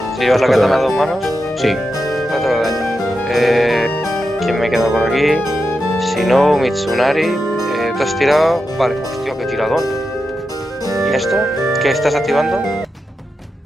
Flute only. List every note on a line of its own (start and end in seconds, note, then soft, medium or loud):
0.00 0.19 A4 medium
0.18 1.31 G4 medium
1.59 3.01 C5 medium
2.99 3.69 A#4 medium
3.70 4.41 G4 medium
4.39 5.80 G#4 medium
5.80 6.52 A4 medium
6.51 7.24 G4 medium
7.22 8.38 F4 medium
8.68 9.29 G4 soft
9.40 9.79 G#4 medium
9.77 10.15 G4 medium
10.14 10.49 G#4 soft
10.50 10.72 A#4 medium
10.70 10.86 C5 medium
10.86 11.19 D5 medium
11.22 11.59 C5 medium
11.58 11.96 D5 loud
11.94 12.11 D#5 medium
12.12 12.28 F5 medium
12.29 12.66 G5 medium
12.64 12.84 F5 medium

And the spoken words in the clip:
Si llevas Pues la katana a dos manos, Sí. 4 de daño. Eh, ¿Quién me queda por aquí? Shinobu, Mitsunari. Eh, ¿Tú has tirado? Vale, hostia, qué tiradón. ¿Y esto? ¿Qué estás activando?